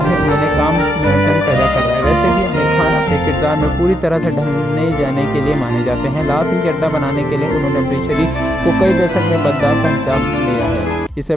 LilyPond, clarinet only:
\new Staff \with { instrumentName = "Clarinet" } { \time 2/4 \key bes \major \tempo 4 = 120 r2 | r2 | r2 | r2 |
f'8 bes'4 a'8 | g'8. f'8. r8 | f'8 bes'4 a'8 | g'8. f'8. r8 |
\key a \minor a'8 d''4 c''8 | b'8 e''8 d''8 c''8 | a'8 d''16 b'8. gis'8 | }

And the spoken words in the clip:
है उन्होंने काम में अड़चन पैदा कर रहा है। वैसे भी आमिर खान अपने किरदार में पूरी तरह से ढलने जाने के लिए माने जाते हैं। लाल सिंह चड्डा बनाने के लिए उन्होंने अपने शरीर को कई दशक में बदलाव का हिसाब लिया है। इससे